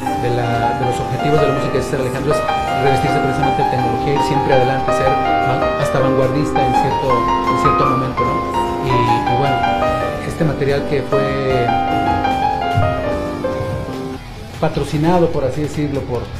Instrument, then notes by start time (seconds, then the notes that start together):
grand piano
Already playing: G1 G2 D#3 C4 G4 G5 G#5 A#5
0.06 G1 G2 G5
0.43 B3 G4 F5
0.63 G#5
0.83 F3 B3 G4 G5
1.19 D1 D2 F5
1.38 D#5
1.56 F3 B3 G4 D5
1.97 F3 B3 G4
2.31 C1 C2 D#5
2.48 G5
2.67 C4 G4 F5
2.86 G5
3.06 D#3 C4 G4 F5
3.43 G1 G2 G5
3.60 G#5
3.78 D#3 C4 G4 G5
4.16 D#3 C4 G4 A#5
4.34 G#5
4.52 D#1 D#2 G5
4.88 C4 G4 D#5
5.06 G5
5.25 D#3 C4 G4 F5
5.62 D#1 D#2 D#5
5.80 D5
6.00 D#3 C4 G4 C5
6.39 D#3 C4 G4
6.55 G5
6.74 F1 F2 G#5
6.91 A#5
7.10 C4 F4 C6
7.28 A#5
7.47 G#3 C4 F4 C6
7.65 D#6
7.82 C1 C2 D6
8.17 G#3 C4 F4 C6
8.54 G#3 C4 F4 A#5
8.90 G1 G2 B5
9.08 G#5
9.26 B3 D4 G5
9.45 F5
9.63 G3 B3 D4 G5
9.82 D#5
10.00 D1 D2 D5
10.39 G3 B3 D4
10.78 G3 B3 D4
11.12 G#1 G#2 D#5
11.50 C4 G#4 F5
11.68 G5
11.87 D#3 C4 G#4 F5
12.06 G#5
12.24 F1 F2 G5
12.42 G#5
12.61 C4 G#4 F5
12.82 D#5
12.98 D#5
13.03 G1 G2 F3 B3 G#4 D5
13.44 C1 C2 C5
13.88 C4 G4